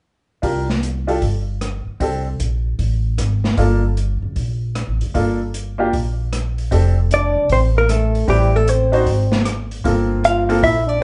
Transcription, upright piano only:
0, 0, Header, 1, 2, 480
1, 0, Start_track
1, 0, Key_signature, -1, "major"
1, 0, Tempo, 392413
1, 528, Time_signature, 4, 2, 24, 8
1, 13492, End_track
2, 0, Start_track
2, 0, Title_t, "Upright piano"
2, 0, Program_c, 0, 0
2, 515, Note_on_c, 0, 62, 43
2, 521, Note_on_c, 0, 65, 42
2, 531, Note_on_c, 0, 67, 40
2, 538, Note_on_c, 0, 70, 48
2, 804, Note_off_c, 0, 62, 0
2, 807, Note_off_c, 0, 65, 0
2, 812, Note_off_c, 0, 67, 0
2, 816, Note_off_c, 0, 70, 0
2, 1313, Note_on_c, 0, 62, 50
2, 1318, Note_on_c, 0, 65, 48
2, 1325, Note_on_c, 0, 67, 44
2, 1332, Note_on_c, 0, 69, 57
2, 1469, Note_off_c, 0, 62, 0
2, 1471, Note_off_c, 0, 65, 0
2, 1475, Note_off_c, 0, 67, 0
2, 1478, Note_off_c, 0, 69, 0
2, 2449, Note_on_c, 0, 60, 47
2, 2459, Note_on_c, 0, 62, 44
2, 2465, Note_on_c, 0, 67, 44
2, 2472, Note_on_c, 0, 69, 52
2, 2733, Note_off_c, 0, 60, 0
2, 2738, Note_off_c, 0, 62, 0
2, 2741, Note_off_c, 0, 67, 0
2, 2745, Note_off_c, 0, 69, 0
2, 4370, Note_on_c, 0, 58, 53
2, 4376, Note_on_c, 0, 62, 45
2, 4386, Note_on_c, 0, 65, 46
2, 4389, Note_on_c, 0, 69, 58
2, 4655, Note_off_c, 0, 58, 0
2, 4657, Note_off_c, 0, 62, 0
2, 4663, Note_off_c, 0, 65, 0
2, 4664, Note_off_c, 0, 69, 0
2, 6290, Note_on_c, 0, 58, 50
2, 6297, Note_on_c, 0, 62, 45
2, 6303, Note_on_c, 0, 65, 43
2, 6312, Note_on_c, 0, 69, 50
2, 6575, Note_off_c, 0, 58, 0
2, 6578, Note_off_c, 0, 62, 0
2, 6581, Note_off_c, 0, 65, 0
2, 6586, Note_off_c, 0, 69, 0
2, 7072, Note_on_c, 0, 58, 55
2, 7080, Note_on_c, 0, 62, 51
2, 7086, Note_on_c, 0, 65, 51
2, 7095, Note_on_c, 0, 67, 64
2, 7230, Note_off_c, 0, 58, 0
2, 7234, Note_off_c, 0, 62, 0
2, 7238, Note_off_c, 0, 65, 0
2, 7242, Note_off_c, 0, 67, 0
2, 8209, Note_on_c, 0, 60, 52
2, 8217, Note_on_c, 0, 62, 50
2, 8222, Note_on_c, 0, 67, 53
2, 8228, Note_on_c, 0, 69, 57
2, 8494, Note_off_c, 0, 60, 0
2, 8497, Note_off_c, 0, 62, 0
2, 8500, Note_off_c, 0, 67, 0
2, 8503, Note_off_c, 0, 69, 0
2, 10123, Note_on_c, 0, 60, 48
2, 10124, Note_on_c, 0, 64, 44
2, 10133, Note_on_c, 0, 67, 41
2, 10134, Note_on_c, 0, 71, 52
2, 10409, Note_off_c, 0, 60, 0
2, 10409, Note_off_c, 0, 64, 0
2, 10414, Note_off_c, 0, 67, 0
2, 10414, Note_off_c, 0, 71, 0
2, 10913, Note_on_c, 0, 62, 65
2, 10924, Note_on_c, 0, 63, 56
2, 10924, Note_on_c, 0, 66, 59
2, 10934, Note_on_c, 0, 72, 66
2, 11068, Note_off_c, 0, 62, 0
2, 11074, Note_off_c, 0, 63, 0
2, 11074, Note_off_c, 0, 66, 0
2, 11079, Note_off_c, 0, 72, 0
2, 12039, Note_on_c, 0, 58, 51
2, 12046, Note_on_c, 0, 60, 44
2, 12052, Note_on_c, 0, 65, 47
2, 12059, Note_on_c, 0, 69, 53
2, 12772, Note_off_c, 0, 58, 0
2, 12776, Note_off_c, 0, 60, 0
2, 12779, Note_off_c, 0, 65, 0
2, 12783, Note_off_c, 0, 69, 0
2, 12830, Note_on_c, 0, 60, 60
2, 12831, Note_on_c, 0, 58, 60
2, 12837, Note_on_c, 0, 65, 62
2, 12844, Note_on_c, 0, 69, 71
2, 12985, Note_off_c, 0, 58, 0
2, 12985, Note_off_c, 0, 60, 0
2, 12988, Note_off_c, 0, 65, 0
2, 12992, Note_off_c, 0, 69, 0
2, 13492, End_track
0, 0, End_of_file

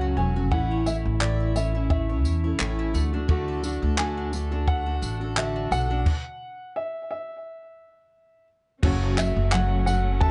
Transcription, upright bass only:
0, 0, Header, 1, 2, 480
1, 0, Start_track
1, 0, Tempo, 692841
1, 357, Time_signature, 4, 2, 24, 8
1, 7140, End_track
2, 0, Start_track
2, 0, Title_t, "Upright bass"
2, 0, Program_c, 0, 32
2, 0, Note_on_c, 0, 37, 76
2, 91, Note_off_c, 0, 37, 0
2, 115, Note_on_c, 0, 28, 90
2, 358, Note_off_c, 0, 28, 0
2, 358, Note_on_c, 0, 33, 92
2, 702, Note_off_c, 0, 33, 0
2, 730, Note_on_c, 0, 33, 99
2, 1556, Note_off_c, 0, 33, 0
2, 1556, Note_on_c, 0, 40, 74
2, 1778, Note_off_c, 0, 40, 0
2, 1794, Note_on_c, 0, 33, 83
2, 2017, Note_off_c, 0, 33, 0
2, 2039, Note_on_c, 0, 38, 97
2, 2623, Note_off_c, 0, 38, 0
2, 2648, Note_on_c, 0, 38, 94
2, 3450, Note_off_c, 0, 38, 0
2, 3479, Note_on_c, 0, 33, 80
2, 3932, Note_off_c, 0, 33, 0
2, 3957, Note_on_c, 0, 35, 95
2, 4179, Note_off_c, 0, 35, 0
2, 6119, Note_on_c, 0, 30, 109
2, 6461, Note_off_c, 0, 30, 0
2, 6488, Note_on_c, 0, 30, 98
2, 7140, Note_off_c, 0, 30, 0
2, 7140, End_track
0, 0, End_of_file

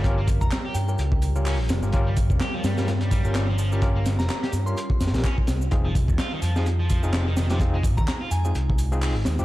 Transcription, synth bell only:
0, 0, Header, 1, 2, 480
1, 0, Start_track
1, 0, Tempo, 472441
1, 45, Time_signature, 4, 2, 24, 8
1, 9593, End_track
2, 0, Start_track
2, 0, Title_t, "Synth bell"
2, 0, Program_c, 0, 98
2, 418, Note_on_c, 0, 82, 91
2, 486, Note_off_c, 0, 82, 0
2, 520, Note_on_c, 0, 82, 78
2, 610, Note_off_c, 0, 82, 0
2, 757, Note_on_c, 0, 79, 89
2, 848, Note_off_c, 0, 79, 0
2, 899, Note_on_c, 0, 79, 74
2, 967, Note_off_c, 0, 79, 0
2, 4254, Note_on_c, 0, 82, 88
2, 4324, Note_off_c, 0, 82, 0
2, 4361, Note_on_c, 0, 82, 77
2, 4451, Note_off_c, 0, 82, 0
2, 4737, Note_on_c, 0, 84, 88
2, 4805, Note_off_c, 0, 84, 0
2, 4844, Note_on_c, 0, 84, 76
2, 4932, Note_off_c, 0, 84, 0
2, 8101, Note_on_c, 0, 82, 89
2, 8167, Note_off_c, 0, 82, 0
2, 8205, Note_on_c, 0, 82, 77
2, 8293, Note_off_c, 0, 82, 0
2, 8446, Note_on_c, 0, 80, 91
2, 8533, Note_off_c, 0, 80, 0
2, 8583, Note_on_c, 0, 80, 76
2, 8648, Note_off_c, 0, 80, 0
2, 9593, End_track
0, 0, End_of_file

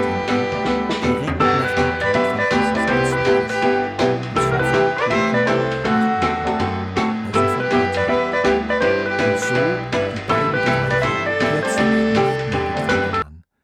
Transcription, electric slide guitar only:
0, 0, Header, 1, 2, 480
1, 0, Start_track
1, 0, Key_signature, 1, "major"
1, 0, Tempo, 371058
1, 1806, Time_signature, 4, 2, 24, 8
1, 17103, End_track
2, 0, Start_track
2, 0, Title_t, "Electric slide guitar"
2, 0, Program_c, 0, 29
2, 0, Note_on_c, 0, 71, 74
2, 1583, Note_off_c, 0, 71, 0
2, 1815, Note_on_c, 0, 69, 90
2, 2102, Note_off_c, 0, 69, 0
2, 2129, Note_on_c, 0, 71, 94
2, 2604, Note_off_c, 0, 71, 0
2, 2606, Note_on_c, 0, 74, 87
2, 2758, Note_off_c, 0, 74, 0
2, 2782, Note_on_c, 0, 76, 102
2, 3081, Note_off_c, 0, 76, 0
2, 3087, Note_on_c, 0, 74, 95
2, 3242, Note_on_c, 0, 71, 95
2, 3250, Note_off_c, 0, 74, 0
2, 3535, Note_off_c, 0, 71, 0
2, 3576, Note_on_c, 0, 74, 82
2, 3726, Note_on_c, 0, 72, 90
2, 3739, Note_off_c, 0, 74, 0
2, 4035, Note_off_c, 0, 72, 0
2, 4040, Note_on_c, 0, 71, 99
2, 4509, Note_off_c, 0, 71, 0
2, 4524, Note_on_c, 0, 71, 71
2, 4968, Note_off_c, 0, 71, 0
2, 5646, Note_on_c, 0, 69, 94
2, 5827, Note_off_c, 0, 69, 0
2, 5840, Note_on_c, 0, 70, 71
2, 5937, Note_off_c, 0, 70, 0
2, 5942, Note_on_c, 0, 71, 101
2, 6423, Note_on_c, 0, 74, 84
2, 6445, Note_off_c, 0, 71, 0
2, 6585, Note_off_c, 0, 74, 0
2, 6601, Note_on_c, 0, 76, 97
2, 6904, Note_off_c, 0, 76, 0
2, 6909, Note_on_c, 0, 74, 96
2, 7068, Note_off_c, 0, 74, 0
2, 7077, Note_on_c, 0, 72, 104
2, 7561, Note_on_c, 0, 69, 80
2, 7575, Note_off_c, 0, 72, 0
2, 8471, Note_off_c, 0, 69, 0
2, 9513, Note_on_c, 0, 69, 93
2, 9820, Note_off_c, 0, 69, 0
2, 9832, Note_on_c, 0, 71, 95
2, 10309, Note_off_c, 0, 71, 0
2, 10311, Note_on_c, 0, 74, 96
2, 10465, Note_on_c, 0, 76, 100
2, 10466, Note_off_c, 0, 74, 0
2, 10777, Note_off_c, 0, 76, 0
2, 10779, Note_on_c, 0, 74, 92
2, 10924, Note_off_c, 0, 74, 0
2, 10931, Note_on_c, 0, 71, 95
2, 11015, Note_off_c, 0, 71, 0
2, 11256, Note_on_c, 0, 74, 86
2, 11386, Note_off_c, 0, 74, 0
2, 11392, Note_on_c, 0, 72, 102
2, 11712, Note_off_c, 0, 72, 0
2, 11717, Note_on_c, 0, 71, 90
2, 12171, Note_off_c, 0, 71, 0
2, 12186, Note_on_c, 0, 71, 83
2, 12637, Note_off_c, 0, 71, 0
2, 13324, Note_on_c, 0, 69, 89
2, 13624, Note_off_c, 0, 69, 0
2, 13630, Note_on_c, 0, 71, 101
2, 14110, Note_on_c, 0, 74, 95
2, 14128, Note_off_c, 0, 71, 0
2, 14247, Note_off_c, 0, 74, 0
2, 14252, Note_on_c, 0, 76, 107
2, 14571, Note_on_c, 0, 74, 97
2, 14591, Note_off_c, 0, 76, 0
2, 15034, Note_off_c, 0, 74, 0
2, 15040, Note_on_c, 0, 72, 89
2, 15221, Note_on_c, 0, 74, 90
2, 15231, Note_off_c, 0, 72, 0
2, 16672, Note_on_c, 0, 71, 106
2, 16675, Note_off_c, 0, 74, 0
2, 16981, Note_off_c, 0, 71, 0
2, 16986, Note_on_c, 0, 69, 75
2, 17103, Note_off_c, 0, 69, 0
2, 17103, End_track
0, 0, End_of_file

